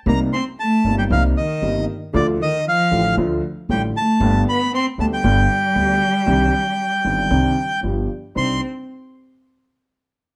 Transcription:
X:1
M:4/4
L:1/16
Q:1/4=116
K:Cdor
V:1 name="Bandoneon"
b2 c'2 a3 g f2 e4 z2 | d2 e2 f4 z4 g2 a2- | a2 =b2 c'2 a g8- g- | g12 z4 |
c'2 z12 z2 |]
V:2 name="Cello" clef=bass
B,2 C2 A,3 G, F,2 E,4 z2 | D,2 E,2 F,4 z4 G,2 A,2- | A,2 =B,2 C2 A, G,8- G,- | G,12 z4 |
C2 z12 z2 |]
V:3 name="Grand piano" clef=bass
[C,,C,G,B,E]2 z4 [G,,,G,,C,G,B,E]2 [C,,C,G,B,E]2 z2 [G,,,G,,C,G,B,E]2 z2 | [D,,D,F,A,F]2 z4 [A,,,A,,D,F,A,F]2 [D,,D,F,A,F]2 z2 [A,,,A,,D,F,A,F]2 z2 | [G,,,G,,D,G,=B,G]2 z4 [D,,D,G,B,G]2 [G,,,G,,D,G,B,G]2 z2 [D,,D,G,B,G]2 z2 | [C,,C,E,CDG]2 z4 [G,,,G,,E,CDG]2 [C,,C,E,CDG]2 z2 [G,,,G,,F,=B,DG]2 z2 |
[C,,DEc]2 z12 z2 |]
V:4 name="Upright bass" clef=bass
C,,2 z4 G,,,2 C,,2 z2 G,,,2 z2 | D,,2 z4 A,,,2 D,,2 z2 A,,,2 z2 | G,,,2 z4 D,,2 G,,,2 z2 D,,2 z2 | C,,2 z4 G,,,2 C,,2 z2 G,,,2 z2 |
C,,2 z12 z2 |]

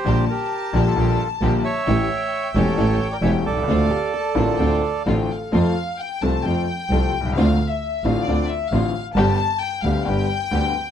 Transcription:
X:1
M:4/4
L:1/16
Q:1/4=132
K:Dm
V:1 name="Violin section"
a16 | g16 | f4 a4 g2 f2 g2 f2 | [K:F] f4 g2 a2 g8 |
f3 e3 f2 d2 e2 f3 z | a4 g2 f2 g8 |]
V:2 name="Bandoneon"
[Gc]2 [GB]4- [GB] [FA]4 z3 [^ce]2- | [^ce]6 [Ac]4- [Ac] [Bd] [ce]2 [Ad]2- | [Ad]12 z4 | [K:F] z16 |
z16 | z16 |]
V:3 name="Hollow-body jazz guitar"
z16 | z16 | z2 G2 A2 B2 A4 A4 | [K:F] z16 |
z16 | z16 |]
V:4 name="String section"
[B,DG]2 z4 [B,DG]2 [B,DG]2 z2 [B,DG]2 z2 | [A,^CG]2 z4 [A,CG]2 [A,CG]2 z2 [A,CG]2 z2 | [CDF]2 z4 [CDF]2 [CDF]2 z2 [CDF]2 z2 | [K:F] [A,CF]2 z4 [A,CF]2 [A,CF]2 z2 [A,CF]2 z2 |
[CDF]2 z4 [CDF]2 [CDF]2 z2 [CDF]2 z2 | [=B,DG]2 z4 [B,DG]2 [B,DG]2 z2 [B,DG]2 z2 |]
V:5 name="Upright piano" clef=bass
[B,,,B,,D,G,B,G]2 z4 [B,,,B,,D,G,B,G]2 [B,,,B,,D,G,B,G]2 z2 [B,,,B,,D,G,B,G]2 z2 | [A,,,A,,E,A,^CG]2 z4 [E,,,E,,E,A,CG]2 [A,,,A,,E,A,CG]2 z2 [E,,,E,,E,A,CG]2 z/2 =B,,,/2 =C,,/2 ^C,,/2 | [D,,D,A,CF]2 z4 [A,,,A,,D,A,CF]2 [D,,D,A,CF]2 z2 [A,,,A,,D,A,CF]2 z2 | [K:F] [F,,F,A,CA]2 z4 [C,,C,F,A,CA]2 [F,,F,A,CA]2 z2 [C,,C,F,A,CA]2 z/2 =B,,,/2 C,,/2 _D,,/2 |
[D,,D,A,CF]2 z4 [A,,,A,,D,A,CF]2 [D,,D,A,CF]2 z2 [A,,,A,,D,A,CF]2 z2 | [G,,,G,,D,G,=B,G]2 z4 [D,,D,G,B,G]2 [G,,,G,,D,G,B,G]2 z2 [D,,D,G,B,G]2 z2 |]
V:6 name="Double bass" clef=bass
B,,,2 z4 B,,,2 B,,,2 z2 B,,,2 z2 | A,,,2 z4 E,,,2 A,,,2 z2 E,,,2 C,,2 | D,,2 z4 A,,,2 D,,2 z2 A,,,2 z2 | [K:F] F,,2 z4 C,,2 F,,2 z2 C,,2 C,,2 |
D,,2 z4 A,,,2 D,,2 z2 A,,,2 z2 | G,,,2 z4 D,,2 G,,,2 z2 D,,2 z2 |]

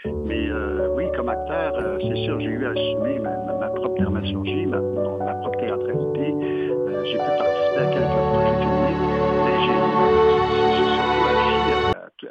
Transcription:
X:1
M:4/4
L:1/16
Q:1/4=61
K:D
V:1 name="Violin section"
z16 | z12 d4 | c8 f6 f2 |]
V:2 name="Viola section"
z16 | z16 | z8 A2 F2 B2 A2 |]
V:3 name="Violin section"
z16 | z16 | [FA]16 |]
V:4 name="Grand piano"
D,, D F c d f c F A,, D F c d f c F | G,, D F B d f B F D, D F B d f B F | (3D,,2 A,,2 D2 (3F2 A2 F2 (3D,,2 A,,2 D2 (3F2 A2 F2 |]
V:5 name="Harp"
z16 | z16 | [D,F,DA]16 |]
V:6 name="Cello section" clef=bass
z16 | z16 | D,,16 |]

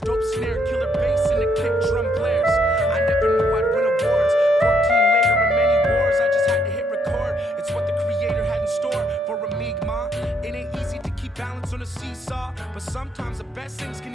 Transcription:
X:1
M:6/8
L:1/16
Q:3/8=66
K:Dm
V:1 name="Clarinet"
A3 B c2 d4 A2 | B3 c d2 e3 d ^c2 | A3 B c2 d4 e2 | f3 e d2 ^c6 |
d12- | d12 |]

